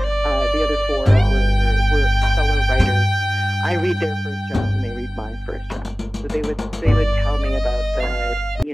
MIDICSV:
0, 0, Header, 1, 7, 480
1, 0, Start_track
1, 0, Tempo, 1162791
1, 436, Time_signature, 10, 3, 24, 8
1, 3560, End_track
2, 0, Start_track
2, 0, Title_t, "Muted trumpet"
2, 0, Program_c, 0, 59
2, 17, Note_on_c, 0, 74, 85
2, 443, Note_on_c, 0, 79, 96
2, 449, Note_off_c, 0, 74, 0
2, 2359, Note_off_c, 0, 79, 0
2, 2833, Note_on_c, 0, 74, 81
2, 3058, Note_off_c, 0, 74, 0
2, 3073, Note_on_c, 0, 75, 68
2, 3096, Note_off_c, 0, 75, 0
2, 3098, Note_on_c, 0, 75, 47
2, 3125, Note_off_c, 0, 75, 0
2, 3127, Note_on_c, 0, 75, 59
2, 3157, Note_off_c, 0, 75, 0
2, 3159, Note_on_c, 0, 75, 48
2, 3186, Note_off_c, 0, 75, 0
2, 3189, Note_on_c, 0, 75, 56
2, 3220, Note_off_c, 0, 75, 0
2, 3222, Note_on_c, 0, 75, 48
2, 3247, Note_off_c, 0, 75, 0
2, 3250, Note_on_c, 0, 75, 67
2, 3301, Note_on_c, 0, 77, 83
2, 3307, Note_off_c, 0, 75, 0
2, 3544, Note_on_c, 0, 75, 77
2, 3550, Note_off_c, 0, 77, 0
2, 3560, Note_off_c, 0, 75, 0
2, 3560, End_track
3, 0, Start_track
3, 0, Title_t, "Violin"
3, 0, Program_c, 1, 40
3, 14, Note_on_c, 1, 74, 95
3, 438, Note_on_c, 1, 79, 99
3, 444, Note_off_c, 1, 74, 0
3, 2356, Note_off_c, 1, 79, 0
3, 2829, Note_on_c, 1, 74, 82
3, 3064, Note_off_c, 1, 74, 0
3, 3064, Note_on_c, 1, 74, 89
3, 3109, Note_off_c, 1, 74, 0
3, 3109, Note_on_c, 1, 75, 89
3, 3303, Note_on_c, 1, 77, 88
3, 3309, Note_off_c, 1, 75, 0
3, 3537, Note_off_c, 1, 77, 0
3, 3539, Note_on_c, 1, 75, 88
3, 3560, Note_off_c, 1, 75, 0
3, 3560, End_track
4, 0, Start_track
4, 0, Title_t, "Upright bass"
4, 0, Program_c, 2, 32
4, 0, Note_on_c, 2, 31, 87
4, 419, Note_off_c, 2, 31, 0
4, 437, Note_on_c, 2, 31, 109
4, 1140, Note_off_c, 2, 31, 0
4, 1152, Note_on_c, 2, 43, 89
4, 1857, Note_off_c, 2, 43, 0
4, 1872, Note_on_c, 2, 31, 90
4, 2817, Note_off_c, 2, 31, 0
4, 2828, Note_on_c, 2, 31, 83
4, 3536, Note_off_c, 2, 31, 0
4, 3560, End_track
5, 0, Start_track
5, 0, Title_t, "Darbuka"
5, 442, Note_on_c, 9, 64, 83
5, 483, Note_off_c, 9, 64, 0
5, 682, Note_on_c, 9, 62, 24
5, 724, Note_off_c, 9, 62, 0
5, 920, Note_on_c, 9, 63, 69
5, 962, Note_off_c, 9, 63, 0
5, 1039, Note_on_c, 9, 62, 28
5, 1081, Note_off_c, 9, 62, 0
5, 1158, Note_on_c, 9, 64, 83
5, 1200, Note_off_c, 9, 64, 0
5, 1637, Note_on_c, 9, 62, 27
5, 1678, Note_off_c, 9, 62, 0
5, 1875, Note_on_c, 9, 64, 81
5, 1916, Note_off_c, 9, 64, 0
5, 2353, Note_on_c, 9, 63, 73
5, 2395, Note_off_c, 9, 63, 0
5, 2834, Note_on_c, 9, 64, 76
5, 2875, Note_off_c, 9, 64, 0
5, 2956, Note_on_c, 9, 62, 22
5, 2997, Note_off_c, 9, 62, 0
5, 3313, Note_on_c, 9, 63, 63
5, 3354, Note_off_c, 9, 63, 0
5, 3429, Note_on_c, 9, 62, 22
5, 3470, Note_off_c, 9, 62, 0
5, 3560, End_track
6, 0, Start_track
6, 0, Title_t, "Frame drum"
6, 439, Note_on_c, 9, 64, 74
6, 481, Note_off_c, 9, 64, 0
6, 1160, Note_on_c, 9, 64, 70
6, 1201, Note_off_c, 9, 64, 0
6, 1880, Note_on_c, 9, 64, 89
6, 1921, Note_off_c, 9, 64, 0
6, 2361, Note_on_c, 9, 64, 62
6, 2402, Note_off_c, 9, 64, 0
6, 2841, Note_on_c, 9, 64, 85
6, 2882, Note_off_c, 9, 64, 0
6, 3318, Note_on_c, 9, 64, 62
6, 3360, Note_off_c, 9, 64, 0
6, 3560, End_track
7, 0, Start_track
7, 0, Title_t, "Riq"
7, 439, Note_on_c, 9, 54, 64
7, 480, Note_off_c, 9, 54, 0
7, 560, Note_on_c, 9, 54, 18
7, 601, Note_off_c, 9, 54, 0
7, 915, Note_on_c, 9, 54, 51
7, 956, Note_off_c, 9, 54, 0
7, 1032, Note_on_c, 9, 54, 18
7, 1073, Note_off_c, 9, 54, 0
7, 1154, Note_on_c, 9, 54, 72
7, 1196, Note_off_c, 9, 54, 0
7, 1394, Note_on_c, 9, 54, 18
7, 1435, Note_off_c, 9, 54, 0
7, 1639, Note_on_c, 9, 54, 19
7, 1680, Note_off_c, 9, 54, 0
7, 1877, Note_on_c, 9, 54, 60
7, 1918, Note_off_c, 9, 54, 0
7, 2358, Note_on_c, 9, 54, 51
7, 2400, Note_off_c, 9, 54, 0
7, 2414, Note_on_c, 9, 54, 57
7, 2455, Note_off_c, 9, 54, 0
7, 2474, Note_on_c, 9, 54, 63
7, 2515, Note_off_c, 9, 54, 0
7, 2535, Note_on_c, 9, 54, 65
7, 2576, Note_off_c, 9, 54, 0
7, 2599, Note_on_c, 9, 54, 73
7, 2640, Note_off_c, 9, 54, 0
7, 2657, Note_on_c, 9, 54, 77
7, 2698, Note_off_c, 9, 54, 0
7, 2719, Note_on_c, 9, 54, 81
7, 2760, Note_off_c, 9, 54, 0
7, 2778, Note_on_c, 9, 54, 81
7, 2819, Note_off_c, 9, 54, 0
7, 3560, End_track
0, 0, End_of_file